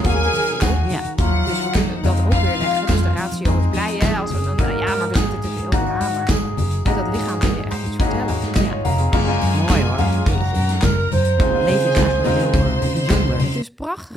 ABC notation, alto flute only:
X:1
M:4/4
L:1/8
Q:1/4=106
K:Abmix
V:1 name="Alto flute"
B2 G2 F2 E2 | F4- F z A2 | B2 A2 G2 A2 | A4 z4 |
z2 F2 G2 B c- | c6- c z |]